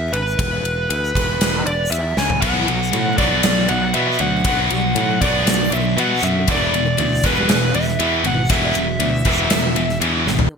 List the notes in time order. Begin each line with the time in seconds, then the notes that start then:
Already playing: E5
0.12 G#1 B4, ride
0.39 E1, kick, ride
0.64 E1, ride
0.89 D2, ride
1.15 E1, kick, ride
1.40 E1, snare, ride
1.66 E1 D5, ride
1.91 E2 E5, ride
2.17 C#2 G#5, snare
2.30 floor tom
2.42 B1 B2 F#3 B3 F#5, kick, ride, crash
2.67 B1 B2 F#3, ride
2.92 A2 B2 F#3, ride
3.18 B1 B2 F#3 B3 D5, kick, ride
3.43 B1 B2 F#3, snare, ride
3.69 B1 B2 F#3 F#5, ride
3.94 B2 F#3 B3 E5, ride
4.19 D2 B2 F#3 F#5, ride
4.45 B1 B2 F#3 B3 F#5, kick, ride
4.70 B1 B2 F#3, ride
4.95 A2 B2 F#3, ride
5.21 B1 B2 F#3 B3 D5, kick, ride
5.47 B1 B2 F#3, snare, ride
5.72 B1 B2 F#3 E5, ride
5.97 B2 F#3 B3 F#5, ride
6.23 F#2 B2 F#3 E5, ride
6.48 E1 E2 B2 E3 D5, kick, ride
6.73 E1 E2 B2, ride
6.98 D2 E2 B2, ride
7.23 E1 E2 B2 E3 B4, kick, ride
7.48 E1 E2 B2, snare, ride
7.74 E1 E2 B2 E5, ride
7.88 snare
7.99 E2 B2 E3, ride
8.24 G#1 E2 B2 F#5, ride
8.49 E1 E2 B2 E3 E5, kick, ride
8.74 E1 E2 B2, ride
8.99 D2 E2 B2, ride
9.25 E1 E2 B2 E3, kick, ride
9.50 E1 E2 B2, snare, ride
9.75 E1 E2 B2, ride
9.89 snare
10.00 E2 B2 E3, ride
10.26 G#1 E2 B2, snare
10.39 floor tom